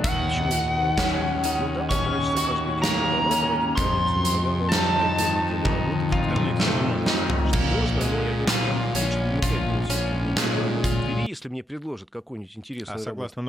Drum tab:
CC |----------------|----------------|x---------------|
HH |x-x-x-x-x-x-x-x-|x-x-x-x---------|--x-x-x-x-x-x-x-|
SD |----o-------o---|----o-------o-o-|----o-------o---|
T1 |----------------|--------o-------|----------------|
T2 |----------------|-----------o----|----------------|
FT |----------------|---------------o|----------------|
BD |o---o---o-------|o-------o-o-----|o-------o-----o-|